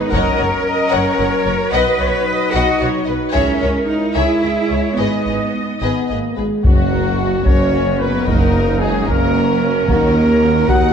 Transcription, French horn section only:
0.12 3.31 F#3 medium
0.12 1.57 C#4 medium
1.74 3.31 D#4 medium
3.34 5.72 G#3 medium
3.34 4.94 E4 medium
4.98 5.72 D#4 soft
5.81 6.07 B3 soft
6.10 6.37 A#3 soft
6.36 6.63 G#3 soft
6.66 7.42 F#3 medium
7.44 7.99 C#4 medium
8.00 8.27 B3 medium
8.27 8.80 A#3 medium
8.81 9.08 G#3 medium
9.06 9.68 A#3 medium
9.85 10.66 A#3 medium
10.68 10.92 F#4 medium

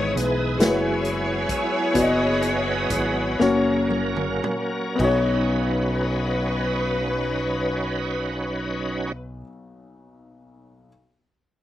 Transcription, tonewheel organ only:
0.00 0.60 E3 medium
0.00 0.59 B3 medium
0.00 0.59 G#4 medium
0.00 0.60 D#5 medium
0.60 1.94 F#3 medium
0.60 1.94 B3 medium
0.60 1.95 E4 soft
0.60 1.95 G#4 medium
1.95 3.38 F#3 medium
1.95 3.40 B3 medium
1.95 3.40 B4 medium
1.95 3.40 D#5 medium
3.39 4.96 F#3 medium
3.39 4.99 A#3 medium
3.39 4.96 C#4 medium
3.39 4.99 A#4 medium
4.97 9.12 F#3 medium
4.97 9.12 C#4 medium
4.97 9.13 D#4 medium
4.97 9.12 B4 medium

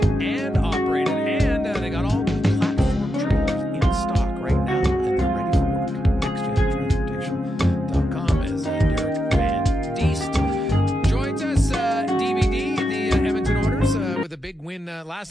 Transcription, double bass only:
0.03 0.11 G#1 loud
0.55 0.63 G#1 medium
1.40 1.48 C#2 medium
1.75 1.81 A#1 soft
1.93 2.01 A#1 medium
2.10 2.15 G#1 soft
2.27 2.35 G#1 medium
2.44 2.52 G#2 medium
2.78 2.86 C#2 loud
3.31 3.39 C#2 medium
3.83 3.91 C2 medium
4.49 4.57 C#2 medium
4.83 4.91 C2 medium
5.18 5.26 C2 medium
5.54 5.62 C#2 loud
6.05 6.13 C#2 medium
7.60 7.68 F2 medium
7.94 8.02 C#2 medium
8.28 8.36 D#2 loud
8.81 8.89 D#2 medium
9.32 9.40 C#2 medium
10.01 10.09 D#2 medium
10.35 10.43 C#2 medium
10.70 10.78 G1 medium
11.04 11.12 G#1 loud
11.57 11.65 G#1 medium
13.11 13.19 C2 medium
13.45 13.53 A#1 medium
13.62 13.70 G#1 medium
13.79 13.87 G#1 medium

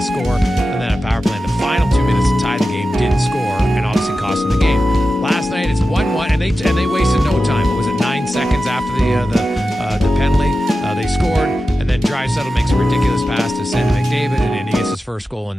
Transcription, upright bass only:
0.25 0.41 F#1 medium
0.43 0.55 F#2 loud
0.79 muted upright bass stroke soft
0.91 1.19 F#1 medium
1.46 1.57 A#1 medium
1.79 1.90 C2 loud
1.93 2.37 B1 loud
2.47 muted upright bass stroke soft
2.95 3.11 B1 medium
3.12 3.24 B2 loud
3.48 muted upright bass stroke soft
3.61 3.89 B1 loud
3.96 muted upright bass stroke soft
4.16 4.27 D#2 medium
4.50 4.61 A#1 medium
4.63 5.07 A1 loud
5.17 muted upright bass stroke soft
5.65 5.80 A1 medium
5.82 5.94 A2 loud
6.18 muted upright bass stroke soft
6.31 6.58 A1 medium
6.66 6.82 C#2 medium
7.00 7.15 B1 medium
7.19 7.30 C#2 medium
7.33 7.77 G#1 loud
7.88 muted upright bass stroke soft
8.89 muted upright bass stroke soft
9.00 9.28 G#1 medium
9.36 muted upright bass stroke soft
9.56 9.67 G#2 loud
9.90 10.00 G1 medium
10.02 10.46 F#1 loud
10.57 muted upright bass stroke soft
11.04 11.20 F#1 medium
11.22 11.33 F#2 loud
11.58 muted upright bass stroke soft
11.70 11.98 F#1 medium
12.05 muted upright bass stroke soft
12.25 12.36 A#1 medium
12.58 12.69 C2 medium
12.71 13.16 B1 loud
13.26 muted upright bass stroke soft
13.74 13.89 B1 medium
13.91 14.47 B2 loud
14.75 muted upright bass stroke soft

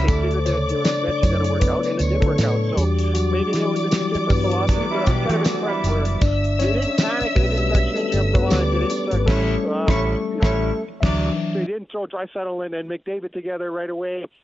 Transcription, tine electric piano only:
0.00 0.11 G3 soft
0.00 0.11 C#4 medium
0.00 0.10 E4 medium
0.00 0.11 C#5 loud
0.07 0.39 A3 medium
0.07 0.38 A4 medium
0.39 0.46 C5 medium
0.46 0.83 C#3 medium
0.46 0.82 C#5 loud
0.84 1.21 D4 medium
0.84 1.24 D5 loud
1.22 2.34 C#3 soft
1.22 2.34 F#3 medium
1.22 1.41 A3 medium
1.22 2.35 E4 medium
1.22 1.40 C#5 medium
1.60 2.19 B3 medium
1.60 2.23 B4 loud
2.20 2.73 A3 medium
2.20 2.78 A4 loud
2.76 3.13 G3 medium
2.76 3.88 D4 medium
2.76 3.13 F#4 medium
2.76 3.16 G4 medium
3.14 3.51 F#3 medium
3.14 3.54 F#4 loud
3.52 3.90 E3 medium
3.52 3.92 E4 medium
3.90 4.28 G3 medium
3.90 4.27 G4 medium
4.28 4.64 G3 soft
4.28 5.80 B3 medium
4.28 4.64 D4 soft
4.28 4.65 F#4 medium
4.28 5.78 B4 medium
6.22 6.58 D4 medium
6.22 6.61 D5 loud
6.59 7.33 C#4 medium
6.59 7.39 C#5 loud
7.36 7.97 A3 medium
7.36 7.58 B3 medium
7.36 9.24 F#4 medium
7.36 7.57 B4 loud
7.58 7.95 G3 medium
7.58 7.98 G4 medium
7.96 8.33 A3 medium
7.96 8.36 A4 medium
8.34 8.51 B3 medium
8.34 8.51 B4 loud
8.49 9.18 G3 medium
8.49 9.23 G4 medium
9.20 9.27 B4 medium
9.26 9.54 G3 loud
9.26 9.55 A3 loud
9.26 9.55 C#4 loud
9.26 9.54 A4 loud
9.86 10.13 A3 loud
9.86 10.12 A4 loud
10.40 10.70 A3 medium
10.40 10.68 A4 loud
11.01 11.27 E3 medium
11.01 11.28 F#3 medium
11.01 11.28 D4 medium
11.01 11.27 E5 loud

